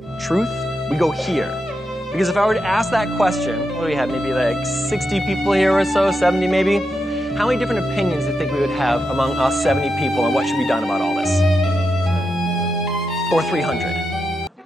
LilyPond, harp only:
\new Staff \with { instrumentName = "Harp" } { \time 3/4 \key c \major \tempo 4 = 75 <c, a e' g' c''>8 <a e' g' c''>4 <a e' g' c''>4 <a e' g' c''>8 | bes,,8 <c' d' bes' c''>4 <c' d' bes' c''>8 c,8 <c' d' g' c''>8 | d,8 <a d' fis' b'>4 <a d' fis' b'>4 <a d' fis' b'>8 | c,8 <d' e' g' c''>4 <d' e' g' c''>8 d,8 <d' e' fis' a'>8 |
\key f \dorian g,8 <d' f' g' bes'>4 <d' f' g' bes'>8 ges,8 <a des' a' des''>8 | f,8 <c' f' aes' ees''>4 <c' f' aes' ees''>8 e,8 <g g' b' d''>8 | }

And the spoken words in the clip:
truth. We go here. Because if I were to ask that question, what do we have, maybe like 60 people here or so, 70 maybe? How many different opinions do you think we would have among us 70 people on what should be done about all this? Seven. Or 300?